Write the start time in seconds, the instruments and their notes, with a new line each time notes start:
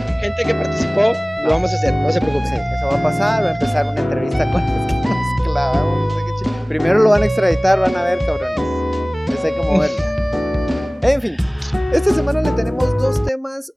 Already playing: soprano saxophone E5
0.08 upright bass E2, kick, closed hi-hat
0.44 grand piano D#3 G#3 C#4 F#4, closed hi-hat
0.78 upright bass F#2, snare, closed hi-hat
1.14 closed hi-hat
1.37 muted upright bass stroke
1.49 upright bass G#2, soprano saxophone F#5, kick, closed hi-hat
1.85 grand piano D#3 G#3 C#4 F#4, kick, closed hi-hat
2.21 upright bass B1, soprano saxophone G#5, snare, closed hi-hat
2.56 soprano saxophone F5, kick, closed hi-hat
2.90 upright bass A#1, grand piano D#3 G#3 C#4 F4, closed hi-hat
3.26 closed hi-hat
3.60 upright bass G#1, snare, closed hi-hat
3.97 grand piano C#3 F#3 B3 E4, closed hi-hat
4.18 muted upright bass stroke
4.31 upright bass A1, soprano saxophone G5, kick, closed hi-hat
4.53 kick
4.67 grand piano C#3 F#3 B3 E4, kick, closed hi-hat
4.89 kick
5.03 upright bass B1, soprano saxophone B5, snare, closed hi-hat
5.37 soprano saxophone B4, kick, closed hi-hat
5.73 upright bass G#1, grand piano D#3 G#3 C#4 F#4, kick, closed hi-hat
6.10 closed hi-hat
6.44 upright bass A1, snare, closed hi-hat
6.79 grand piano D#3 G#3 C#4 F#4, closed hi-hat
6.99 muted upright bass stroke
7.15 upright bass B1, soprano saxophone C#5, kick, closed hi-hat
7.51 kick, closed hi-hat
7.73 soprano saxophone D#5
7.85 upright bass E2, soprano saxophone C#5, snare, closed hi-hat
8.20 kick, closed hi-hat
8.42 soprano saxophone D#5
8.56 upright bass D#2, grand piano D#3 G#3 C#4 F#4, soprano saxophone B4, closed hi-hat
8.93 closed hi-hat
9.14 soprano saxophone A4
9.27 upright bass C#2, soprano saxophone C#5, snare, closed hi-hat
9.63 kick, closed hi-hat
9.83 muted upright bass stroke
9.97 upright bass D2, soprano saxophone D5, kick, closed hi-hat
10.18 kick
10.32 grand piano E3 A3 D4 F#4, closed hi-hat
10.54 kick
10.68 upright bass D2, snare, closed hi-hat
11.02 kick, closed hi-hat
11.38 upright bass C#2, kick, crash, shaker
11.59 shaker
11.73 grand piano F#4, kick, closed hi-hat, high conga, shaker
11.94 shaker
12.09 upright bass B1, grand piano G#4, snare, closed hi-hat, shaker
12.30 shaker
12.44 grand piano E3 F#3 B3 D#4 A4, closed hi-hat, low conga, shaker
12.65 muted upright bass stroke, shaker
12.80 upright bass G#1, grand piano B4, kick, closed hi-hat, shaker
13.00 grand piano G#4, shaker
13.15 kick, closed hi-hat, shaker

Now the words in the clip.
gente, gente que participó, lo vamos a hacer, no se preocupen. Sí, eso va a pasar, va a empezar una entrevista con las que nos clavamos, no sé qué. Primero lo van a extraditar, van a ver, cabrones. Eso hay que moverlo. en fin, esta semana le tenemos dos temas.